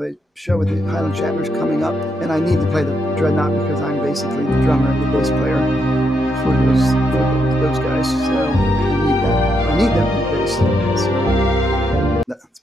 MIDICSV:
0, 0, Header, 1, 7, 480
1, 0, Start_track
1, 0, Tempo, 677966
1, 338, Time_signature, 3, 2, 24, 8
1, 1774, Tempo, 657174
1, 4654, Tempo, 700117
1, 6574, Tempo, 671141
1, 8707, End_track
2, 0, Start_track
2, 0, Title_t, "Violin section"
2, 0, Program_c, 0, 48
2, 5844, Note_on_c, 0, 80, 52
2, 6079, Note_off_c, 0, 80, 0
2, 6100, Note_on_c, 0, 82, 49
2, 6339, Note_off_c, 0, 82, 0
2, 6340, Note_on_c, 0, 79, 59
2, 6817, Note_off_c, 0, 79, 0
2, 6822, Note_on_c, 0, 77, 56
2, 7054, Note_on_c, 0, 75, 53
2, 7061, Note_off_c, 0, 77, 0
2, 7531, Note_on_c, 0, 74, 56
2, 7540, Note_off_c, 0, 75, 0
2, 8004, Note_off_c, 0, 74, 0
2, 8015, Note_on_c, 0, 77, 57
2, 8498, Note_off_c, 0, 77, 0
2, 8707, End_track
3, 0, Start_track
3, 0, Title_t, "Violin section"
3, 0, Program_c, 1, 48
3, 585, Note_on_c, 1, 74, 28
3, 588, Note_on_c, 1, 67, 29
3, 1050, Note_off_c, 1, 67, 0
3, 1050, Note_off_c, 1, 74, 0
3, 1059, Note_on_c, 1, 67, 30
3, 1059, Note_on_c, 1, 74, 31
3, 1528, Note_off_c, 1, 67, 0
3, 1528, Note_off_c, 1, 74, 0
3, 1536, Note_on_c, 1, 74, 31
3, 1543, Note_on_c, 1, 67, 31
3, 2003, Note_off_c, 1, 74, 0
3, 2005, Note_off_c, 1, 67, 0
3, 2014, Note_on_c, 1, 67, 33
3, 2015, Note_on_c, 1, 74, 32
3, 2479, Note_off_c, 1, 67, 0
3, 2479, Note_off_c, 1, 74, 0
3, 2487, Note_on_c, 1, 67, 35
3, 2488, Note_on_c, 1, 74, 37
3, 2962, Note_off_c, 1, 74, 0
3, 2965, Note_off_c, 1, 67, 0
3, 2971, Note_on_c, 1, 74, 36
3, 2975, Note_on_c, 1, 67, 37
3, 3202, Note_off_c, 1, 67, 0
3, 3208, Note_on_c, 1, 75, 37
3, 3209, Note_off_c, 1, 74, 0
3, 3211, Note_on_c, 1, 67, 36
3, 3440, Note_off_c, 1, 75, 0
3, 3441, Note_off_c, 1, 67, 0
3, 3449, Note_on_c, 1, 75, 40
3, 3450, Note_on_c, 1, 67, 40
3, 3924, Note_off_c, 1, 67, 0
3, 3924, Note_off_c, 1, 75, 0
3, 3933, Note_on_c, 1, 75, 43
3, 3934, Note_on_c, 1, 67, 41
3, 4402, Note_off_c, 1, 75, 0
3, 4403, Note_off_c, 1, 67, 0
3, 4411, Note_on_c, 1, 75, 42
3, 4414, Note_on_c, 1, 67, 41
3, 4873, Note_off_c, 1, 67, 0
3, 4876, Note_off_c, 1, 75, 0
3, 4881, Note_on_c, 1, 67, 41
3, 4884, Note_on_c, 1, 75, 42
3, 5343, Note_off_c, 1, 67, 0
3, 5346, Note_off_c, 1, 75, 0
3, 5351, Note_on_c, 1, 67, 41
3, 5355, Note_on_c, 1, 75, 42
3, 5842, Note_off_c, 1, 67, 0
3, 5844, Note_off_c, 1, 75, 0
3, 5850, Note_on_c, 1, 67, 32
3, 5855, Note_on_c, 1, 75, 34
3, 6095, Note_off_c, 1, 67, 0
3, 6097, Note_off_c, 1, 75, 0
3, 6106, Note_on_c, 1, 70, 37
3, 6108, Note_on_c, 1, 67, 36
3, 6549, Note_off_c, 1, 70, 0
3, 6550, Note_off_c, 1, 67, 0
3, 6573, Note_on_c, 1, 65, 35
3, 6573, Note_on_c, 1, 74, 35
3, 7044, Note_off_c, 1, 74, 0
3, 7053, Note_on_c, 1, 74, 42
3, 7056, Note_on_c, 1, 70, 42
3, 7057, Note_off_c, 1, 65, 0
3, 7294, Note_off_c, 1, 74, 0
3, 7300, Note_on_c, 1, 72, 41
3, 7998, Note_off_c, 1, 70, 0
3, 8010, Note_on_c, 1, 67, 43
3, 8011, Note_on_c, 1, 70, 42
3, 8018, Note_off_c, 1, 72, 0
3, 8256, Note_off_c, 1, 67, 0
3, 8266, Note_on_c, 1, 65, 48
3, 8485, Note_off_c, 1, 65, 0
3, 8494, Note_on_c, 1, 65, 51
3, 8495, Note_on_c, 1, 74, 49
3, 8496, Note_off_c, 1, 70, 0
3, 8707, Note_off_c, 1, 65, 0
3, 8707, Note_off_c, 1, 74, 0
3, 8707, End_track
4, 0, Start_track
4, 0, Title_t, "Grand piano"
4, 0, Program_c, 2, 0
4, 343, Note_on_c, 2, 43, 33
4, 457, Control_c, 2, 64, 127
4, 809, Note_off_c, 2, 43, 0
4, 827, Note_on_c, 2, 65, 27
4, 830, Note_on_c, 2, 67, 27
4, 832, Note_on_c, 2, 70, 29
4, 1749, Note_off_c, 2, 65, 0
4, 1750, Note_off_c, 2, 67, 0
4, 1751, Note_off_c, 2, 70, 0
4, 1772, Note_on_c, 2, 43, 37
4, 1788, Control_c, 2, 64, 0
4, 1909, Control_c, 2, 64, 127
4, 2236, Note_off_c, 2, 43, 0
4, 2250, Note_on_c, 2, 65, 31
4, 2252, Note_on_c, 2, 67, 30
4, 2255, Note_on_c, 2, 70, 33
4, 3187, Note_off_c, 2, 65, 0
4, 3188, Note_off_c, 2, 67, 0
4, 3189, Note_off_c, 2, 70, 0
4, 3217, Note_on_c, 2, 36, 46
4, 3228, Control_c, 2, 64, 0
4, 3353, Control_c, 2, 64, 127
4, 3681, Note_off_c, 2, 36, 0
4, 3700, Note_on_c, 2, 63, 36
4, 3702, Note_on_c, 2, 67, 36
4, 3705, Note_on_c, 2, 72, 40
4, 4628, Note_off_c, 2, 63, 0
4, 4629, Note_off_c, 2, 67, 0
4, 4631, Note_off_c, 2, 72, 0
4, 4652, Note_on_c, 2, 36, 49
4, 4667, Control_c, 2, 64, 0
4, 4798, Control_c, 2, 64, 127
4, 5105, Note_off_c, 2, 36, 0
4, 5119, Note_on_c, 2, 55, 36
4, 5119, Note_on_c, 2, 63, 35
4, 5127, Note_on_c, 2, 72, 39
4, 6074, Note_off_c, 2, 55, 0
4, 6074, Note_off_c, 2, 63, 0
4, 6078, Note_off_c, 2, 72, 0
4, 6087, Note_on_c, 2, 43, 39
4, 6116, Control_c, 2, 64, 0
4, 6228, Control_c, 2, 64, 127
4, 6254, Note_on_c, 2, 65, 27
4, 6397, Note_on_c, 2, 67, 29
4, 6509, Note_off_c, 2, 65, 0
4, 6566, Note_on_c, 2, 70, 34
4, 6661, Note_off_c, 2, 67, 0
4, 6729, Note_on_c, 2, 77, 31
4, 6828, Note_off_c, 2, 70, 0
4, 6895, Note_on_c, 2, 79, 32
4, 6990, Note_off_c, 2, 77, 0
4, 7022, Note_off_c, 2, 43, 0
4, 7055, Note_on_c, 2, 77, 34
4, 7155, Note_off_c, 2, 79, 0
4, 7218, Note_on_c, 2, 70, 33
4, 7316, Note_off_c, 2, 77, 0
4, 7373, Note_on_c, 2, 67, 33
4, 7477, Note_off_c, 2, 70, 0
4, 7543, Note_on_c, 2, 43, 42
4, 7556, Control_c, 2, 64, 0
4, 7632, Note_off_c, 2, 67, 0
4, 7671, Control_c, 2, 64, 127
4, 7703, Note_on_c, 2, 65, 30
4, 7853, Note_on_c, 2, 67, 35
4, 7956, Note_off_c, 2, 65, 0
4, 8005, Note_off_c, 2, 43, 0
4, 8017, Note_on_c, 2, 70, 39
4, 8113, Note_off_c, 2, 67, 0
4, 8175, Note_on_c, 2, 77, 36
4, 8276, Note_off_c, 2, 70, 0
4, 8338, Note_on_c, 2, 79, 42
4, 8434, Note_off_c, 2, 77, 0
4, 8506, Note_on_c, 2, 77, 40
4, 8592, Note_off_c, 2, 79, 0
4, 8654, Note_on_c, 2, 70, 43
4, 8707, Note_off_c, 2, 70, 0
4, 8707, Note_off_c, 2, 77, 0
4, 8707, End_track
5, 0, Start_track
5, 0, Title_t, "Viola section"
5, 0, Program_c, 3, 48
5, 579, Note_on_c, 3, 65, 29
5, 583, Note_on_c, 3, 58, 28
5, 1049, Note_off_c, 3, 65, 0
5, 1051, Note_off_c, 3, 58, 0
5, 1061, Note_on_c, 3, 58, 30
5, 1065, Note_on_c, 3, 65, 30
5, 1523, Note_off_c, 3, 58, 0
5, 1529, Note_off_c, 3, 65, 0
5, 1531, Note_on_c, 3, 58, 33
5, 1537, Note_on_c, 3, 65, 30
5, 2000, Note_off_c, 3, 58, 0
5, 2003, Note_off_c, 3, 65, 0
5, 2018, Note_on_c, 3, 58, 33
5, 2018, Note_on_c, 3, 65, 33
5, 2483, Note_off_c, 3, 58, 0
5, 2483, Note_off_c, 3, 65, 0
5, 2494, Note_on_c, 3, 65, 34
5, 2496, Note_on_c, 3, 58, 35
5, 2968, Note_off_c, 3, 65, 0
5, 2969, Note_off_c, 3, 58, 0
5, 2977, Note_on_c, 3, 58, 40
5, 2984, Note_on_c, 3, 65, 39
5, 3212, Note_off_c, 3, 58, 0
5, 3216, Note_off_c, 3, 65, 0
5, 3227, Note_on_c, 3, 60, 37
5, 3231, Note_on_c, 3, 63, 37
5, 3456, Note_off_c, 3, 60, 0
5, 3458, Note_off_c, 3, 63, 0
5, 3465, Note_on_c, 3, 60, 36
5, 3465, Note_on_c, 3, 63, 39
5, 3927, Note_off_c, 3, 63, 0
5, 3932, Note_off_c, 3, 60, 0
5, 3936, Note_on_c, 3, 63, 45
5, 3940, Note_on_c, 3, 60, 42
5, 4397, Note_off_c, 3, 60, 0
5, 4401, Note_off_c, 3, 63, 0
5, 4406, Note_on_c, 3, 60, 44
5, 4410, Note_on_c, 3, 63, 43
5, 4873, Note_off_c, 3, 60, 0
5, 4875, Note_off_c, 3, 63, 0
5, 4881, Note_on_c, 3, 60, 42
5, 4884, Note_on_c, 3, 63, 41
5, 5347, Note_off_c, 3, 60, 0
5, 5349, Note_off_c, 3, 63, 0
5, 5368, Note_on_c, 3, 63, 39
5, 5369, Note_on_c, 3, 60, 38
5, 5848, Note_off_c, 3, 60, 0
5, 5849, Note_off_c, 3, 63, 0
5, 5856, Note_on_c, 3, 60, 36
5, 5857, Note_on_c, 3, 63, 35
5, 6098, Note_off_c, 3, 60, 0
5, 6098, Note_off_c, 3, 63, 0
5, 6106, Note_on_c, 3, 58, 38
5, 6106, Note_on_c, 3, 67, 36
5, 6549, Note_off_c, 3, 67, 0
5, 6569, Note_on_c, 3, 62, 40
5, 6814, Note_off_c, 3, 62, 0
5, 6822, Note_on_c, 3, 63, 44
5, 7057, Note_off_c, 3, 63, 0
5, 7072, Note_on_c, 3, 65, 39
5, 7515, Note_off_c, 3, 58, 0
5, 7544, Note_on_c, 3, 55, 43
5, 7544, Note_on_c, 3, 67, 41
5, 7549, Note_off_c, 3, 65, 0
5, 7771, Note_on_c, 3, 62, 46
5, 7776, Note_off_c, 3, 55, 0
5, 8003, Note_on_c, 3, 60, 42
5, 8010, Note_off_c, 3, 62, 0
5, 8482, Note_off_c, 3, 60, 0
5, 8492, Note_on_c, 3, 58, 45
5, 8707, Note_off_c, 3, 58, 0
5, 8707, Note_off_c, 3, 67, 0
5, 8707, End_track
6, 0, Start_track
6, 0, Title_t, "Cello section"
6, 0, Program_c, 4, 48
6, 344, Note_on_c, 4, 43, 36
6, 767, Note_off_c, 4, 43, 0
6, 823, Note_on_c, 4, 43, 35
6, 1244, Note_off_c, 4, 43, 0
6, 1304, Note_on_c, 4, 43, 37
6, 1721, Note_off_c, 4, 43, 0
6, 1776, Note_on_c, 4, 43, 40
6, 2197, Note_off_c, 4, 43, 0
6, 2254, Note_on_c, 4, 43, 42
6, 2676, Note_off_c, 4, 43, 0
6, 2737, Note_on_c, 4, 43, 46
6, 3162, Note_off_c, 4, 43, 0
6, 3223, Note_on_c, 4, 48, 45
6, 3642, Note_off_c, 4, 48, 0
6, 3699, Note_on_c, 4, 48, 48
6, 4121, Note_off_c, 4, 48, 0
6, 4182, Note_on_c, 4, 48, 52
6, 4601, Note_off_c, 4, 48, 0
6, 4663, Note_on_c, 4, 48, 55
6, 5069, Note_off_c, 4, 48, 0
6, 5120, Note_on_c, 4, 48, 49
6, 5546, Note_off_c, 4, 48, 0
6, 5599, Note_on_c, 4, 48, 47
6, 6042, Note_off_c, 4, 48, 0
6, 6094, Note_on_c, 4, 43, 45
6, 6543, Note_off_c, 4, 43, 0
6, 6575, Note_on_c, 4, 46, 42
6, 7030, Note_off_c, 4, 46, 0
6, 7058, Note_on_c, 4, 44, 46
6, 7513, Note_off_c, 4, 44, 0
6, 7539, Note_on_c, 4, 46, 49
6, 7989, Note_off_c, 4, 46, 0
6, 8018, Note_on_c, 4, 48, 50
6, 8471, Note_off_c, 4, 48, 0
6, 8494, Note_on_c, 4, 50, 53
6, 8707, Note_off_c, 4, 50, 0
6, 8707, End_track
7, 0, Start_track
7, 0, Title_t, "Double bass section"
7, 0, Program_c, 5, 48
7, 6099, Note_on_c, 5, 31, 44
7, 6546, Note_off_c, 5, 31, 0
7, 6570, Note_on_c, 5, 34, 48
7, 7027, Note_off_c, 5, 34, 0
7, 7050, Note_on_c, 5, 32, 47
7, 7509, Note_off_c, 5, 32, 0
7, 7534, Note_on_c, 5, 34, 48
7, 7986, Note_off_c, 5, 34, 0
7, 8003, Note_on_c, 5, 36, 52
7, 8464, Note_off_c, 5, 36, 0
7, 8491, Note_on_c, 5, 38, 53
7, 8707, Note_off_c, 5, 38, 0
7, 8707, End_track
0, 0, End_of_file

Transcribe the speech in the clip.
a show with the Highland Shatners coming up, and I need to play the dreadnought because I'm basically the drummer and the bass player for those for the, those guys. So I need that. I need that big bass. So that's